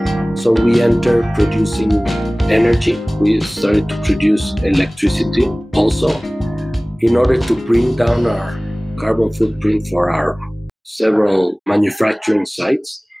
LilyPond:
<<
  \new Staff \with { instrumentName = "Tine electric piano" } { \time 4/4 \key aes \major \tempo 4 = 90 << { r2 r8 aes''16 f''16 ees''8 f''8 | r1 | r1 | r1 | } \\ { <g des' ees' f' bes'>8 r16 <g des' ees' f' bes'>8. r8 <aes c' ees' f' bes'>8. r16 <aes c' ees' f' bes'>16 r16 <aes c' ees' f' bes'>8 | r16 <aes c' ees' g' c''>8. r16 <aes c' ees' g' bes'>16 r16 <aes c' ees' g' ees''>4~ <aes c' ees' g' ees''>16 r8 <aes des' ees' f' c''>8~ | <aes des' ees' f' c''>16 r16 <aes des' ees' f' c''>8 r16 <aes des' ees' f' ees''>8. r8 <aes des' ees' f' bes'>8 r16 <aes des' ees' f' aes'>8. | <aes c' ees' g' c''>1 | } >> }
  \new Staff \with { instrumentName = "Clean electric guitar" } { \time 4/4 \key aes \major <f bes des' g'>16 r4 r16 <f bes des' g'>16 <bes des' g'>16 <ees bes c' f'>16 r8. <ees bes c' f'>16 r8 <bes c' f'>16 | r1 | r1 | r1 | }
  \new Staff \with { instrumentName = "Slap bass" } { \clef bass \time 4/4 \key aes \major aes,,8 r16 bes,,16 r16 aes,,8 aes,,16 aes,,8 c,8 bes,,8 aes,,8 | aes,,16 r16 aes,,8. r16 aes,,4 c,16 ees,16 aes,,16 r16 aes,,8 | aes,,16 r16 aes,,8. r16 aes,,4 f,16 aes,,16 aes,,16 r16 aes,,8 | aes,,1 | }
  \new DrumStaff \with { instrumentName = "Drums" } \drummode { \time 4/4 hh8 hh16 bd16 <hh sn>16 hh16 hh8 <hh bd>16 hh16 hh16 <hh bd>16 <hh sn>16 hh16 <hho bd>8 | <hh bd>16 <hh sn>16 hh16 hh16 <hh sn>16 hh16 hh8 <hh bd>8 hh16 <hh bd>16 <hh sn>16 hh16 <hh bd>8 | hh8 <hh sn>16 <hh bd>16 <hh sn>16 hh16 hh16 hh16 <hh bd>8 hh16 bd16 <hh sn>16 hh16 <hho bd>16 hh16 | <cymc bd>4 r4 ss4 r4 | }
>>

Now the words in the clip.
So we enter producing energy. We started to produce electricity also in order to bring down our carbon footprint for our several manufacturing sites.